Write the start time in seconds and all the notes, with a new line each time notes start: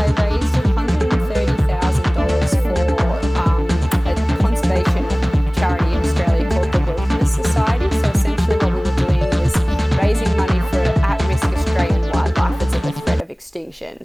Already playing: D2 A4
0.07 C3, closed hi-hat, high conga, maracas
0.18 F3, kick, clap, closed hi-hat, maracas
0.30 D2 D4
0.41 D2 A3, snare, open hi-hat, high conga, maracas
0.54 C3, snare, closed hi-hat, maracas
0.65 G3, kick, closed hi-hat, maracas
0.77 D4, high conga
0.88 D2 F3, cross-stick, open hi-hat, maracas
0.95 closed hi-hat
1.00 F3 A4, cross-stick, closed hi-hat, maracas
1.12 F3 A4, kick, clap, closed hi-hat, high conga, maracas
1.24 D4
1.35 C2 G3 B4, open hi-hat, maracas
1.47 C3, snare, closed hi-hat, high conga, maracas
1.58 D3, kick, closed hi-hat, maracas
1.71 D3
1.82 D2 F3, cross-stick, snare, open hi-hat, high conga, maracas
1.94 C3, closed hi-hat, maracas
2.05 F3, kick, clap, closed hi-hat, maracas
2.18 D2 D4 D5, mid tom, high conga
2.29 D2 A3, snare, open hi-hat, maracas
2.41 C3, snare, maracas
2.51 G3, kick, closed hi-hat, high conga, maracas
2.65 D4, mid tom
2.76 D2 F3, cross-stick, open hi-hat, maracas
2.82 closed hi-hat
2.88 F3, cross-stick, closed hi-hat, high conga, maracas
2.99 F3, kick, clap, closed hi-hat, maracas
3.12 D4
3.22 C2 G3, open hi-hat, high conga, maracas
3.35 C3, snare, closed hi-hat, maracas
3.46 D3, kick, closed hi-hat, maracas
3.59 D3, high conga
3.69 D2 F3, cross-stick, snare, open hi-hat, maracas
3.81 C3, closed hi-hat, maracas
3.93 F3, kick, clap, closed hi-hat, high conga, maracas
4.05 D2 D4
4.16 D2 A3, snare, open hi-hat, maracas
4.28 C3, snare, closed hi-hat, high conga, maracas
4.40 G3, kick, closed hi-hat, maracas
4.52 D4
4.63 D2 F3, cross-stick, open hi-hat, high conga, maracas
4.69 closed hi-hat
4.76 F3, cross-stick, closed hi-hat, maracas
4.87 F3, kick, clap, closed hi-hat, maracas
4.99 D4, high conga
5.10 C2 G3, open hi-hat, maracas
5.22 C3, snare, closed hi-hat, maracas
5.33 D3, kick, closed hi-hat, high conga, maracas
5.46 D3
5.57 D2 F3, cross-stick, snare, open hi-hat, maracas
5.69 C3, high conga, maracas
5.80 F3, kick, clap, closed hi-hat, maracas
5.93 D2 D4, mid tom
6.04 D2 A3, snare, open hi-hat, high conga, maracas
6.16 C3, snare, closed hi-hat, maracas
6.27 G3, kick, closed hi-hat, maracas
6.40 D4, mid tom, high conga
6.51 D2 A3, cross-stick, open hi-hat, maracas
6.63 D2, cross-stick, closed hi-hat, maracas
6.74 D3, kick, clap, closed hi-hat, high conga, maracas
6.87 D3
6.97 C2 G3, open hi-hat, maracas
7.10 D4, snare, closed hi-hat, high conga, maracas
7.21 D3 A4, kick, closed hi-hat, high conga, maracas
7.33 D3
7.44 D2 F3, cross-stick, snare, open hi-hat, maracas
7.57 C3, closed hi-hat, high conga, maracas
7.68 F3, kick, clap, closed hi-hat, maracas
7.80 D2 D4
7.91 D2 A3, snare, open hi-hat, high conga, maracas
8.04 C3, snare, closed hi-hat, maracas
8.15 G3, kick, closed hi-hat, maracas
8.27 D4, high conga
8.38 D2 F3, cross-stick, open hi-hat, maracas
8.44 closed hi-hat
8.50 F3 A4, cross-stick, closed hi-hat, maracas
8.62 F3 A4, kick, clap, closed hi-hat, high conga, maracas
8.74 D4
8.85 C2 G3, open hi-hat, maracas
8.98 C3, snare, closed hi-hat, high conga, maracas
9.09 D3, kick, closed hi-hat, maracas
9.21 D3 D5
9.32 D2 F3, cross-stick, snare, open hi-hat, high conga, maracas
9.44 C3, closed hi-hat, maracas
9.55 F3, kick, clap, closed hi-hat, maracas
9.68 D2 D4, mid tom, high conga
9.79 D2 A3, snare, open hi-hat, maracas
9.91 C3, snare, maracas
10.02 G3, kick, closed hi-hat, high conga, maracas
10.15 D4, mid tom
10.25 D2 F3, cross-stick, open hi-hat, maracas
10.32 closed hi-hat
10.38 F3, cross-stick, closed hi-hat, high conga, maracas
10.49 F3, kick, clap, closed hi-hat, maracas
10.62 D4
10.73 C2 G3 E5, open hi-hat, high conga, maracas
10.85 C3, snare, closed hi-hat, maracas
10.96 D3, kick, closed hi-hat, maracas
11.08 D3, high conga
11.19 D2 F3, cross-stick, snare, open hi-hat, maracas
11.32 C3, closed hi-hat, maracas
11.43 F3, kick, clap, closed hi-hat, high conga, maracas
11.55 D2 D4
11.66 D2 A3, snare, open hi-hat, maracas
11.79 C3, snare, closed hi-hat, high conga, maracas
11.89 G3, kick, closed hi-hat, maracas
12.02 D4
12.13 D2 F3, cross-stick, open hi-hat, high conga, maracas
12.19 closed hi-hat
12.26 F3, cross-stick, closed hi-hat, maracas
12.37 F3, kick, clap, closed hi-hat, maracas
12.49 D4, high conga
12.60 C2 G3, open hi-hat, maracas
12.72 C3, snare, closed hi-hat, maracas
12.83 D3, closed hi-hat, high conga, maracas
12.96 D3
13.07 D2 F3, cross-stick, snare, open hi-hat, maracas